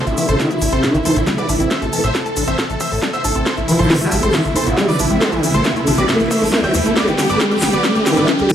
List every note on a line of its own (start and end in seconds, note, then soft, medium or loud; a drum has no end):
0.00 0.11 C3 medium
0.00 0.11 E3 medium
0.00 0.11 A3 medium
0.00 0.11 E4 medium
0.00 riser medium
0.07 0.14 A1 medium
0.07 0.11 A3 medium
0.07 0.16 E4 medium
0.07 0.16 E5 medium
0.07 closed hi-hat soft
0.07 cabasa soft
0.17 0.26 C3 medium
0.17 0.25 E3 medium
0.17 0.26 A3 medium
0.17 0.27 E4 medium
0.17 0.26 E4 medium
0.17 0.27 E5 medium
0.17 open hi-hat loud
0.17 cabasa medium
0.28 0.35 A1 medium
0.28 0.36 A2 loud
0.28 0.36 C3 medium
0.28 0.36 E3 medium
0.28 0.36 A3 medium
0.28 0.36 E4 medium
0.28 0.38 A4 medium
0.28 0.38 C5 medium
0.28 0.38 C6 medium
0.28 closed hi-hat medium
0.28 cabasa soft
0.40 0.55 C3 medium
0.40 0.55 E3 medium
0.40 0.55 A3 medium
0.40 0.47 E4 loud
0.40 0.49 E4 medium
0.40 0.55 E4 medium
0.40 0.49 E5 medium
0.40 kick loud
0.40 snare soft
0.40 closed hi-hat medium
0.40 cabasa medium
0.51 0.55 A3 loud
0.51 0.60 E4 medium
0.51 0.60 E5 medium
0.51 closed hi-hat soft
0.51 cabasa soft
0.62 0.68 A1 medium
0.62 0.77 C3 medium
0.62 0.77 E3 medium
0.62 0.77 A3 medium
0.62 0.69 D4 loud
0.62 0.77 E4 medium
0.62 0.71 E4 medium
0.62 0.71 E5 medium
0.62 open hi-hat loud
0.62 cabasa loud
0.72 0.79 A1 medium
0.72 0.83 C4 medium
0.72 0.82 A4 medium
0.72 0.82 C5 medium
0.72 0.82 C6 medium
0.72 closed hi-hat medium
0.72 cabasa soft
0.83 0.88 A2 medium
0.83 0.99 C3 medium
0.83 0.99 E3 medium
0.83 0.99 A3 medium
0.83 0.99 E4 medium
0.83 0.93 E4 medium
0.83 kick loud
0.83 snare soft
0.83 closed hi-hat medium
0.83 cabasa soft
0.94 1.01 A1 medium
0.94 0.99 A3 medium
0.94 1.04 E4 medium
0.94 1.04 E5 medium
0.94 closed hi-hat soft
0.94 cabasa soft
1.05 1.21 C3 medium
1.05 1.21 E3 medium
1.05 1.13 E3 medium
1.05 1.21 A3 medium
1.05 1.21 E4 medium
1.05 1.15 A4 medium
1.05 1.15 C5 medium
1.05 1.15 C6 medium
1.05 open hi-hat loud
1.05 cabasa medium
1.16 1.23 A1 medium
1.16 1.24 A2 loud
1.16 1.26 E4 medium
1.16 1.26 E5 medium
1.16 closed hi-hat medium
1.16 cabasa soft
1.27 1.42 C3 medium
1.27 1.43 E3 medium
1.27 1.35 G3 medium
1.27 1.42 A3 medium
1.27 1.43 E4 medium
1.27 1.37 E4 medium
1.27 1.37 E5 medium
1.27 kick loud
1.27 snare medium
1.27 closed hi-hat medium
1.27 cabasa medium
1.38 1.43 B3 medium
1.38 1.48 B4 medium
1.38 1.48 D5 medium
1.38 1.48 D6 medium
1.38 closed hi-hat soft
1.38 cabasa soft
1.49 1.56 A1 medium
1.49 1.57 C3 medium
1.49 1.57 E3 medium
1.49 1.57 A3 medium
1.49 1.57 D4 loud
1.49 1.57 E4 medium
1.49 1.59 E4 medium
1.49 1.59 E5 medium
1.49 open hi-hat loud
1.49 cabasa medium
1.60 1.67 A1 medium
1.60 1.68 C3 medium
1.60 1.68 E3 medium
1.60 1.68 A3 medium
1.60 1.71 C4 medium
1.60 1.68 E4 medium
1.60 1.70 E4 medium
1.60 1.70 E5 medium
1.60 closed hi-hat medium
1.60 cabasa soft
1.71 1.86 C3 medium
1.71 1.86 E3 medium
1.71 1.86 A3 medium
1.71 1.76 A3 medium
1.71 1.86 E4 medium
1.71 1.81 C5 medium
1.71 1.81 E5 loud
1.71 1.81 E6 loud
1.71 kick loud
1.71 snare medium
1.71 closed hi-hat medium
1.71 cabasa medium
1.82 1.89 A1 medium
1.82 1.87 A3 medium
1.82 1.92 A4 medium
1.82 1.92 A5 medium
1.82 closed hi-hat soft
1.82 cabasa soft
1.93 2.01 C3 medium
1.93 2.01 E3 medium
1.93 2.01 A3 medium
1.93 2.01 E4 medium
1.93 2.02 A4 medium
1.93 2.02 A5 medium
1.93 open hi-hat loud
1.93 cabasa medium
2.04 2.11 A1 medium
2.04 2.12 A2 loud
2.04 2.12 C3 medium
2.04 2.12 E3 medium
2.04 2.12 A3 medium
2.04 2.12 E4 medium
2.04 2.13 C5 medium
2.04 2.13 E5 medium
2.04 2.13 E6 medium
2.04 closed hi-hat medium
2.04 cabasa soft
2.15 2.30 C3 medium
2.15 2.30 E3 medium
2.15 2.30 A3 medium
2.15 2.30 E4 medium
2.15 2.23 E4 loud
2.15 2.24 A4 medium
2.15 2.24 A5 medium
2.15 kick loud
2.15 snare medium
2.15 closed hi-hat medium
2.15 cabasa medium
2.26 2.30 A3 loud
2.26 2.35 A4 medium
2.26 2.35 A5 medium
2.26 closed hi-hat soft
2.26 cabasa soft
2.36 2.44 A1 medium
2.36 2.52 C3 medium
2.36 2.52 E3 medium
2.36 2.52 A3 loud
2.36 2.44 D4 loud
2.36 2.52 E4 medium
2.36 2.46 A4 medium
2.36 2.46 A5 medium
2.36 open hi-hat loud
2.36 cabasa medium
2.47 2.54 A1 medium
2.47 2.58 C4 medium
2.47 2.57 C5 medium
2.47 2.57 E5 loud
2.47 2.57 E6 medium
2.47 closed hi-hat medium
2.47 cabasa soft
2.59 2.63 A2 medium
2.59 2.74 C3 medium
2.59 2.74 E3 medium
2.59 2.74 A3 medium
2.59 2.74 E4 medium
2.59 2.68 A4 medium
2.59 kick loud
2.59 snare medium
2.59 closed hi-hat medium
2.59 cabasa soft
2.70 2.76 A1 medium
2.70 2.74 A3 medium
2.70 2.79 A4 medium
2.70 2.79 A5 medium
2.70 closed hi-hat soft
2.70 cabasa soft
2.80 2.96 C3 medium
2.80 2.96 E3 medium
2.80 2.88 E3 medium
2.80 2.96 A3 medium
2.80 2.96 E4 medium
2.80 2.90 C5 medium
2.80 2.90 E5 medium
2.80 2.90 E6 loud
2.80 kick medium
2.80 open hi-hat loud
2.80 cabasa loud
2.92 2.98 A1 medium
2.92 2.99 A2 loud
2.92 3.01 A4 medium
2.92 3.01 A5 medium
2.92 open hi-hat medium
2.92 cabasa soft
3.02 3.18 C3 medium
3.02 3.18 E3 medium
3.02 3.10 G3 medium
3.02 3.18 A3 medium
3.02 3.18 E4 medium
3.02 3.12 A4 medium
3.02 3.12 A5 medium
3.02 kick loud
3.02 snare medium
3.02 cabasa medium
3.13 3.18 B3 medium
3.13 3.23 C5 medium
3.13 3.23 E5 medium
3.13 3.23 E6 medium
3.13 closed hi-hat soft
3.13 cabasa soft
3.24 3.31 A1 medium
3.24 3.32 C3 medium
3.24 3.32 E3 medium
3.24 3.32 A3 medium
3.24 3.32 D4 loud
3.24 3.32 E4 medium
3.24 3.34 A4 medium
3.24 3.34 A5 medium
3.24 open hi-hat loud
3.24 cabasa loud
3.35 3.42 A1 medium
3.35 3.43 C3 medium
3.35 3.43 E3 medium
3.35 3.43 A3 medium
3.35 3.46 C4 medium
3.35 3.43 E4 medium
3.35 3.45 A4 medium
3.35 3.45 A5 medium
3.35 closed hi-hat medium
3.35 cabasa soft
3.46 3.62 C3 medium
3.46 3.62 E3 medium
3.46 3.51 A3 medium
3.46 3.62 B3 medium
3.46 3.62 E4 medium
3.46 3.56 A4 medium
3.46 3.56 C5 loud
3.46 3.56 C6 loud
3.46 kick loud
3.46 snare medium
3.46 closed hi-hat medium
3.46 cabasa medium
3.57 3.64 A1 medium
3.57 3.62 A3 medium
3.57 3.67 E4 medium
3.57 3.67 E5 medium
3.57 closed hi-hat soft
3.57 cabasa soft
3.68 3.76 C3 medium
3.68 3.76 E3 medium
3.68 3.76 B3 medium
3.68 3.76 E4 medium
3.68 3.78 E4 medium
3.68 3.78 E5 medium
3.68 open hi-hat loud
3.68 cabasa medium
3.79 3.86 A1 medium
3.79 3.87 A2 loud
3.79 3.87 C3 medium
3.79 3.87 E3 medium
3.79 3.87 B3 medium
3.79 3.87 E4 medium
3.79 3.89 A4 medium
3.79 3.89 C5 loud
3.79 3.89 C6 loud
3.79 closed hi-hat soft
3.79 cabasa soft
3.90 4.05 C3 medium
3.90 4.05 E3 medium
3.90 4.05 B3 medium
3.90 4.05 E4 medium
3.90 3.98 E4 loud
3.90 4.00 E4 medium
3.90 3.99 E5 medium
3.90 kick loud
3.90 snare medium
3.90 closed hi-hat medium
3.90 cabasa medium
4.01 4.06 A3 loud
4.01 4.11 E4 medium
4.01 4.10 E5 medium
4.01 closed hi-hat soft
4.01 cabasa soft
4.12 4.19 A1 medium
4.12 4.27 C3 medium
4.12 4.27 E3 medium
4.12 4.27 B3 loud
4.12 4.20 D4 loud
4.12 4.27 E4 medium
4.12 4.21 E4 medium
4.12 4.21 E5 medium
4.12 open hi-hat loud
4.12 cabasa loud
4.23 4.30 A1 medium
4.23 4.33 C4 medium
4.23 4.32 A4 medium
4.23 4.32 C5 medium
4.23 4.32 C6 medium
4.23 closed hi-hat medium
4.23 cabasa soft
4.33 4.38 A2 medium
4.33 4.49 C3 medium
4.33 4.49 E3 medium
4.33 4.49 B3 medium
4.33 4.49 E4 medium
4.33 4.43 E4 medium
4.33 4.43 E5 medium
4.33 kick loud
4.33 snare medium
4.33 closed hi-hat soft
4.33 cabasa medium
4.45 4.52 A1 medium
4.45 4.49 A3 medium
4.45 4.54 E4 medium
4.45 4.54 E5 medium
4.45 closed hi-hat soft
4.45 cabasa soft
4.56 4.71 C3 medium
4.56 4.63 E3 medium
4.56 4.71 E3 medium
4.56 4.71 B3 medium
4.56 4.71 E4 medium
4.56 4.65 A4 medium
4.56 4.65 C5 medium
4.56 4.65 C6 medium
4.56 open hi-hat loud
4.56 cabasa medium
4.67 4.73 A1 medium
4.67 4.74 A2 loud
4.67 4.76 E4 medium
4.67 4.76 E5 medium
4.67 closed hi-hat medium
4.67 cabasa soft
4.78 4.93 C3 medium
4.78 4.93 E3 medium
4.78 4.85 G3 medium
4.78 4.93 B3 medium
4.78 4.93 E4 medium
4.78 4.87 E4 medium
4.78 kick loud
4.78 snare medium
4.78 closed hi-hat medium
4.78 cabasa medium
4.88 4.93 B3 medium
4.88 4.98 B4 medium
4.88 4.98 D5 loud
4.88 4.98 D6 medium
4.88 closed hi-hat soft
4.88 cabasa soft
4.99 5.06 A1 medium
4.99 5.07 C3 medium
4.99 5.07 E3 medium
4.99 5.07 B3 medium
4.99 5.07 D4 loud
4.99 5.09 E4 medium
4.99 5.07 E4 medium
4.99 5.09 E5 medium
4.99 open hi-hat loud
4.99 cabasa loud
5.10 5.17 A1 medium
5.10 5.18 C3 medium
5.10 5.18 E3 medium
5.10 5.18 B3 medium
5.10 5.21 C4 medium
5.10 5.20 E4 medium
5.10 5.18 E4 medium
5.10 5.20 E5 medium
5.10 closed hi-hat medium
5.10 cabasa soft
5.21 5.37 C3 medium
5.21 5.37 E3 medium
5.21 5.26 A3 medium
5.21 5.37 B3 medium
5.21 5.37 E4 medium
5.21 5.31 A4 medium
5.21 5.31 C5 loud
5.21 5.31 C6 loud
5.21 kick loud
5.21 snare medium
5.21 closed hi-hat medium
5.21 cabasa soft
5.32 5.39 A1 medium
5.32 5.37 A3 medium
5.32 5.42 E4 medium
5.32 5.42 E5 medium
5.32 closed hi-hat soft
5.32 cabasa soft
5.43 5.51 C3 medium
5.43 5.51 E3 medium
5.43 5.51 B3 medium
5.43 5.51 E4 medium
5.43 5.53 E4 medium
5.43 5.53 E5 medium
5.43 open hi-hat loud
5.43 cabasa loud
5.54 5.61 A1 medium
5.54 5.62 A2 loud
5.54 5.62 C3 medium
5.54 5.62 E3 medium
5.54 5.62 B3 medium
5.54 5.62 E4 medium
5.54 5.64 A4 medium
5.54 5.64 C5 loud
5.54 5.64 C6 medium
5.54 closed hi-hat soft
5.54 cabasa soft
5.64 5.81 C3 medium
5.64 5.81 E3 medium
5.64 5.81 B3 medium
5.64 5.81 E4 medium
5.64 5.73 E4 loud
5.64 5.75 E4 medium
5.64 5.75 E5 medium
5.64 kick loud
5.64 snare medium
5.64 closed hi-hat medium
5.64 cabasa medium
5.76 5.81 A3 loud
5.76 5.86 E4 medium
5.76 5.86 E5 medium
5.76 closed hi-hat soft
5.76 cabasa soft
5.87 5.94 A1 medium
5.87 6.02 C3 loud
5.87 6.02 E3 medium
5.87 6.02 B3 medium
5.87 5.95 D4 loud
5.87 6.02 E4 medium
5.87 5.97 E4 medium
5.87 5.97 E5 medium
5.87 open hi-hat loud
5.87 cabasa medium
5.97 6.05 A1 medium
5.97 6.09 C4 medium
5.97 6.08 B4 medium
5.97 6.08 D5 medium
5.97 6.08 D6 medium
5.97 closed hi-hat soft
5.97 cabasa soft
6.09 6.14 A2 medium
6.09 6.24 C3 medium
6.09 6.24 E3 medium
6.09 6.24 B3 medium
6.09 6.24 E4 medium
6.09 6.18 E4 medium
6.09 6.19 E5 medium
6.09 kick loud
6.09 snare medium
6.09 closed hi-hat soft
6.09 cabasa medium
6.20 6.27 A1 medium
6.20 6.25 A3 medium
6.20 6.30 E4 medium
6.20 6.30 E5 medium
6.20 closed hi-hat soft
6.20 cabasa soft
6.31 6.46 C3 medium
6.31 6.46 E3 medium
6.31 6.46 B3 medium
6.31 6.46 E4 medium
6.31 6.39 E4 loud
6.31 6.40 C5 medium
6.31 6.40 E5 loud
6.31 6.40 E6 medium
6.31 kick medium
6.31 open hi-hat loud
6.31 cabasa loud
6.42 6.49 A1 medium
6.42 6.52 D4 medium
6.42 6.51 E4 medium
6.42 6.51 E5 medium
6.42 open hi-hat medium
6.42 cabasa soft
6.53 6.68 C3 medium
6.53 6.68 E3 medium
6.53 6.61 A3 medium
6.53 6.68 B3 medium
6.53 6.68 E4 medium
6.53 6.62 E4 medium
6.53 6.62 E5 medium
6.53 kick loud
6.53 snare medium
6.53 cabasa soft
6.64 6.74 A3 loud
6.64 6.73 E5 medium
6.64 6.73 G5 medium
6.64 6.73 G6 medium
6.64 closed hi-hat soft
6.64 cabasa soft
6.74 6.81 E2 medium
6.74 6.82 C3 medium
6.74 6.82 E3 medium
6.74 6.85 A3 medium
6.74 6.82 B3 medium
6.74 6.82 E4 medium
6.74 6.84 E4 medium
6.74 6.84 E5 medium
6.74 open hi-hat loud
6.74 cabasa loud
6.86 6.92 A1 medium
6.86 6.93 C3 medium
6.86 6.93 E3 medium
6.86 6.90 A3 medium
6.86 6.93 B3 medium
6.86 6.93 E4 medium
6.86 6.95 E4 medium
6.86 6.95 E5 medium
6.86 closed hi-hat medium
6.86 cabasa soft
6.96 7.12 D3 medium
6.96 7.12 G3 medium
6.96 7.01 G3 medium
6.96 7.12 B3 medium
6.96 7.12 G4 medium
6.96 7.06 B4 medium
6.96 7.06 D5 loud
6.96 7.06 D6 medium
6.96 kick loud
6.96 snare medium
6.96 closed hi-hat medium
6.96 cabasa soft
7.07 7.14 G1 medium
7.07 7.12 G4 medium
7.07 7.17 G4 medium
7.07 7.17 G5 medium
7.07 closed hi-hat soft
7.07 cabasa soft
7.18 7.26 D3 medium
7.18 7.26 G3 medium
7.18 7.26 B3 medium
7.18 7.26 G4 medium
7.18 7.28 G4 medium
7.18 7.28 G5 medium
7.18 snare medium
7.18 open hi-hat loud
7.18 cabasa medium
7.29 7.36 G1 medium
7.29 7.37 G2 loud
7.29 7.37 D3 medium
7.29 7.37 G3 medium
7.29 7.37 B3 medium
7.29 7.37 G4 medium
7.29 7.39 B4 medium
7.29 7.39 D5 medium
7.29 7.39 D6 medium
7.29 closed hi-hat soft
7.29 cabasa soft
7.40 7.56 D3 medium
7.40 7.56 G3 medium
7.40 7.56 B3 medium
7.40 7.48 D4 medium
7.40 7.56 G4 medium
7.40 7.50 G4 medium
7.40 7.50 G5 medium
7.40 kick loud
7.40 snare medium
7.40 closed hi-hat medium
7.40 cabasa medium
7.51 7.56 G3 loud
7.51 7.61 G4 medium
7.51 7.61 G5 medium
7.51 closed hi-hat soft
7.51 cabasa soft
7.62 7.69 G1 medium
7.62 7.78 D3 medium
7.62 7.78 G3 medium
7.62 7.70 B3 loud
7.62 7.78 B3 medium
7.62 7.78 G4 medium
7.62 7.72 G4 medium
7.62 7.72 G5 medium
7.62 snare medium
7.62 open hi-hat loud
7.62 cabasa loud
7.73 7.80 G1 medium
7.73 7.82 B3 medium
7.73 7.82 B4 medium
7.73 7.82 D5 medium
7.73 7.83 D6 medium
7.73 closed hi-hat soft
7.73 cabasa soft
7.84 8.00 D3 medium
7.84 7.99 G3 medium
7.84 7.89 G3 medium
7.84 8.00 B3 medium
7.84 7.99 G4 medium
7.84 7.94 B4 medium
7.84 7.94 D5 loud
7.84 7.94 D6 medium
7.84 kick loud
7.84 snare medium
7.84 closed hi-hat medium
7.84 cabasa medium
7.95 8.02 G1 medium
7.95 8.00 G4 medium
7.95 8.05 G4 medium
7.95 8.05 G5 medium
7.95 closed hi-hat soft
7.95 cabasa soft
8.06 8.14 D3 medium
8.06 8.21 D3 medium
8.06 8.21 G3 medium
8.06 8.21 B3 medium
8.06 8.21 G4 medium
8.06 8.16 G4 medium
8.06 8.16 G5 medium
8.06 snare medium
8.06 open hi-hat loud
8.06 cabasa loud
8.17 8.24 G1 medium
8.17 8.25 G2 loud
8.17 8.27 B4 medium
8.17 8.27 D5 medium
8.17 8.27 D6 medium
8.17 closed hi-hat soft
8.17 cabasa soft
8.28 8.43 D3 medium
8.28 8.43 G3 medium
8.28 8.43 B3 medium
8.28 8.36 D4 medium
8.28 8.37 G4 medium
8.28 8.43 G4 medium
8.28 8.38 G5 medium
8.28 kick loud
8.28 snare medium
8.28 closed hi-hat medium
8.28 cabasa soft
8.39 8.44 G3 loud
8.39 8.48 G4 medium
8.39 8.48 G5 medium
8.39 closed hi-hat soft
8.39 cabasa soft